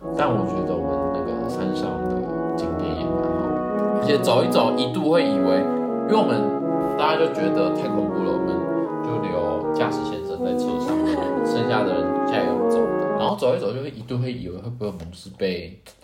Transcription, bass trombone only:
\new Staff \with { instrumentName = "Bass trombone" } { \clef bass \time 6/8 \key b \major \tempo 4. = 82 ais,,2. | b,,4. ais,,4. | b,,4. ais,,4. | \key gis \minor gis,,4 r8 e,4. |
cis,2. | b,,4. cis,4. | dis,4. dis,4 r8 | gis,,2.~ |
gis,,2. | }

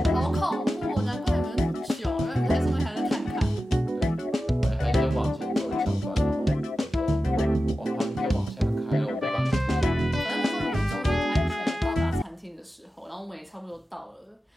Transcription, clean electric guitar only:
\new Staff \with { instrumentName = "Clean electric guitar" } { \time 4/4 \key e \mixolydian \tempo 4 = 98 <d' fis' gis' e''>16 r8 <d' fis' gis' fis''>16 r16 <d' fis' gis' fis''>16 r4 <d' fis' gis' e''>16 <d' fis' gis' e''>16 r8. <d' fis' gis' fis''>16 | <d' fis' gis' e''>16 r8 <d' fis' gis' fis''>16 r16 <d' fis' gis' fis''>16 r4 <d' fis' gis' e''>16 <d' fis' gis' e''>16 r8. <d' fis' gis' fis''>16 | <d' g' c'' e''>16 r8 <d' g' c'' fis''>16 r16 <d' g' c'' fis''>16 r4 <d' g' c'' e''>16 <d' g' c'' e''>16 r8. <d' g' c'' fis''>16 | <d' g' c'' e''>16 r8 <d' g' c'' fis''>16 r16 <d' g' c'' fis''>16 r4 <d' g' c'' e''>16 <d' g' c'' e''>16 <d' g' c'' e''>16 r8 <d' g' c'' fis''>16 |
<d' fis' gis' e''>16 r8 <d' fis' gis' fis''>16 r16 <d' fis' gis' fis''>16 r4 <d' fis' gis' e''>16 <d' fis' gis' e''>16 r8. <d' fis' gis' fis''>16 | }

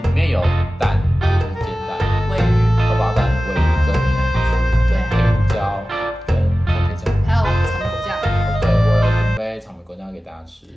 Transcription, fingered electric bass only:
\new Staff \with { instrumentName = "Fingered electric bass" } { \clef bass \time 4/4 \key f \mixolydian \tempo 4 = 77 f,,8 f,,16 r16 g,,16 f,,16 f,,16 r8. g,,8 a,,4 | c,16 r16 ees,16 d,16 c,8 bes,,8 bes,,16 r16 a,,16 g,,16 r4 | f,,8 f,,16 r16 g,,16 f,,16 f,,16 r8. g,,8 a,,4 | }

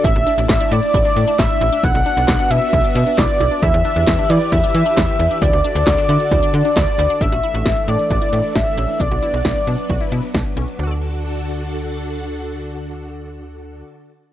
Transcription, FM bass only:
\new Staff \with { instrumentName = "FM bass" } { \clef bass \time 4/4 \key d \major \tempo 4 = 134 a,,16 a,,16 r16 a,,16 a,,16 r16 a,16 r16 a,,16 r16 a,16 r16 a,,16 r16 a,,16 r16 | b,,16 b,,16 r16 b,,16 b,,16 r16 b,16 r16 b,,16 r16 b,16 r16 b,,16 r16 b,,16 r16 | e,16 e,16 r16 e,16 e,16 r16 e16 r16 e,16 r16 e16 r16 e,16 r16 e,16 r16 | d,16 d,16 r16 d,16 d,16 r16 d16 r16 d,16 r16 d16 r16 d,16 r16 d,16 r16 |
a,,16 a,,16 r16 a,,16 a,,16 r16 a,16 r16 a,,16 r16 a,16 r16 a,,16 r16 a,,16 r16 | b,,16 b,,16 r16 b,,16 b,,16 r16 b,16 r16 b,,16 r16 b,16 r16 b,,16 r16 b,,16 r16 | d,1~ | d,1 | }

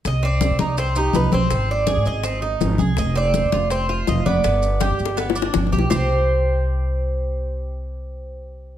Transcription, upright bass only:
\new Staff \with { instrumentName = "Upright bass" } { \clef bass \time 4/4 \key c \minor \tempo 4 = 164 c,4~ c,16 c16 c,4. c,8 b,,8 | aes,,4~ aes,,16 aes,16 aes,,4. aes,,8 c,8 | f,,4~ f,,16 f,16 f,,4. f,,8 f,,8 | g,,4~ g,,16 g,16 g,,4. g,,8 b,,8 |
c,1~ | c,1 | }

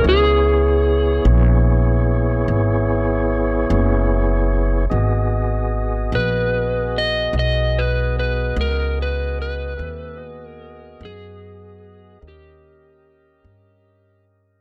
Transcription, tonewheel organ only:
\new Staff \with { instrumentName = "Tonewheel organ" } { \time 12/8 \key gis \minor \tempo 4. = 49 <b e' gis' cis''>1. | <b fis' gis' dis''>1. | <bis g' a' e''>8 <b fis' gis' dis''>2~ <b fis' gis' dis''>8 <cis' g' ais' dis''>2. | }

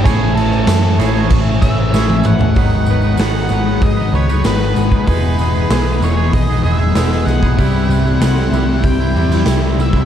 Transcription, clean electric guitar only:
\new Staff \with { instrumentName = "Clean electric guitar" } { \time 4/4 \key gis \phrygian \tempo 4 = 96 <a cis' e' gis' cis''>4. <a cis' e' gis' cis''>4. <a cis' e' gis' cis''>4 | <gis, dis fis b dis' b'>8 <fis b dis' b'>16 <fis b dis' b'>16 <gis, dis fis b dis' b'>8 <fis b dis' b'>16 <fis b dis' b'>8 <fis b dis' b'>16 <fis b dis' b'>16 <fis b dis' b'>16 <gis, dis fis b dis' b'>16 <fis b dis' b'>8 <fis b dis' b'>16 | <e gis b dis' gis'>8 <gis b dis' gis'>16 <b dis' gis'>16 <e gis b dis' gis'>8 <gis b dis' gis'>16 <b dis' gis'>8 <b dis' gis'>16 <gis b dis' gis'>16 <b dis' gis'>16 <e gis b dis' gis'>16 <b dis' gis'>8 <b dis' gis'>16 | <c g e'>8 <c g e'>16 <g e'>16 <c g e'>8 <c g e'>16 <g e'>8 <g e'>16 <c g e'>16 <g e'>16 <c g e'>16 <g e'>8 <g b e'>16 | }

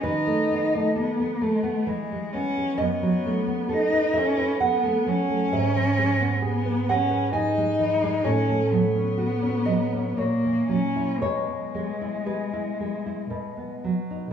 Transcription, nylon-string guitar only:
\new Staff \with { instrumentName = "Nylon-string guitar" } { \time 3/4 \key e \major \tempo 4 = 65 << { b'2. | dis''4. e''8 fis''4 | e''4. fis''8 gis''4 | cis''4. dis''8 cis''4 |
cis''4 b'4 r4 | } \\ { dis16 a16 b16 a16 a'16 b16 a16 b16 e16 gis16 b16 gis16 | fis,16 fis16 a16 b16 a'16 b'16 a'16 b'16 a'16 a16 fis16 a16 | gis,16 e16 gis16 b16 gis'16 b'16 gis'16 b'16 gis'16 gis16 e16 gis16 | a,16 a16 fis16 cis'16 fis'16 cis'16 fis16 cis'16 ais,16 e16 fis16 e'16 |
b,16 b16 gis16 e'16 gis'16 e'16 gis16 e'16 b,16 b16 fis16 dis'16 | } >> }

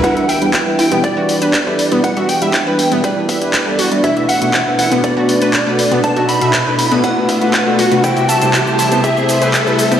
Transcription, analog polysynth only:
\new Staff \with { instrumentName = "Analog polysynth" } { \time 4/4 \key e \minor \tempo 4 = 120 <g d' e' b'>16 <g d' e' e''>16 r16 <g d' e' b'>16 r16 <g d' e' b'>16 r16 <g d' e' b'>16 <g d' e' b'>16 <g d' e' b'>8 <g d' e' b'>16 r16 <g d' e' a'>16 r16 <g d' e' b'>16 | <g d' e' b'>16 <g d' e' e''>16 r16 <g d' e' b'>16 r16 <g d' e' b'>16 r16 <g d' e' b'>16 <g d' e' b'>16 <g d' e' b'>8 <g d' e' b'>16 r16 <g d' e' a'>16 r16 <g d' e' b'>16 | <b, a d' fis' b'>16 <b, a d' fis' e''>16 r16 <b, a d' fis' b'>16 r16 <b, a d' fis' b'>16 r16 <b, a d' fis' b'>16 <b, a d' fis' b'>16 <b, a d' fis' b'>8 <b, a d' fis' b'>16 r16 <b, a d' fis' a'>16 r16 <b, a d' fis' b'>16 | <b, a d' fis' b'>16 <b, a d' fis' e''>16 r16 <b, a d' fis' b'>16 r16 <b, a d' fis' b'>16 r16 <b, a d' fis' b'>16 <b, a d' fis' b'>16 <b, a d' fis' b'>8 <b, a d' fis' b'>16 r16 <b, a d' fis' a'>16 r16 <c a d' fis' b'>16 |
<c a e' g' c''>16 <c a e' g' e''>16 r16 <c a e' g' c''>16 r16 <c a e' g' c''>16 r16 <c a e' g' c''>16 <c a e' g' c''>16 <c a e' g' c''>8 <c a e' g' c''>16 r16 <c a e' g' a'>16 r16 <c a e' g' c''>16 | }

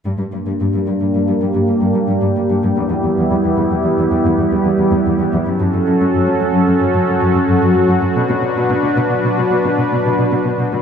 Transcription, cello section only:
\new Staff \with { instrumentName = "Cello section" } { \clef bass \time 5/4 \key g \lydian \tempo 4 = 111 g,16 g,16 g,16 g,16 g,16 g,16 g,16 g,16 g,16 g,16 g,16 g,16 g,16 g,16 g,16 g,16 g,16 g,16 g,16 g,16 | e,16 e,16 e,16 e,16 e,16 e,16 e,16 e,16 e,16 e,16 e,16 e,16 e,16 e,16 e,16 e,16 e,16 e,16 e,16 e,16 | fis,16 fis,16 fis,16 fis,16 fis,16 fis,16 fis,16 fis,16 fis,16 fis,16 fis,16 fis,16 fis,16 fis,16 fis,16 fis,16 fis,16 fis,16 fis,16 fis,16 | b,16 b,16 b,16 b,16 b,16 b,16 b,16 b,16 b,16 b,16 b,16 b,16 b,16 b,16 b,16 b,16 b,16 b,16 b,16 b,16 | }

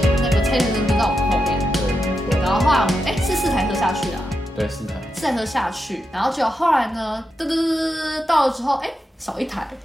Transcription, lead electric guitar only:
\new Staff \with { instrumentName = "Lead electric guitar" } { \time 4/4 \key cis \dorian \tempo 4 = 105 cis''8 e''8 fis''8 gis''2 r8 | cis''8 e''8 fis''8 gis''2 r8 | cis''8 e''8 fis''8 gis''2 r8 | cis''8 e''8 dis''8 dis''2 r8 | }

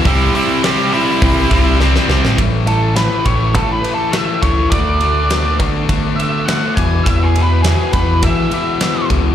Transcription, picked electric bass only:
\new Staff \with { instrumentName = "Picked electric bass" } { \clef bass \time 4/4 \key e \mixolydian \tempo 4 = 103 c,8 r4. c,8 c,4 c,16 a,,16 | a,,4. a,,8 a,8 r4 cis,8 | d,4. d8 d4. e,8 | e,4. e,8 e8 r4 cis,8 | }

